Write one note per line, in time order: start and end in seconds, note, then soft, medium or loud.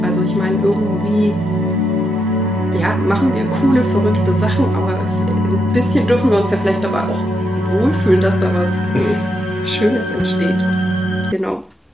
0.00 11.32 G2 medium
0.00 11.32 E3 medium
0.00 11.32 F#3 medium
0.00 11.32 A3 medium
0.00 11.32 D4 medium
0.00 6.66 B5 medium
6.66 11.32 G6 medium
10.20 11.32 F#3 medium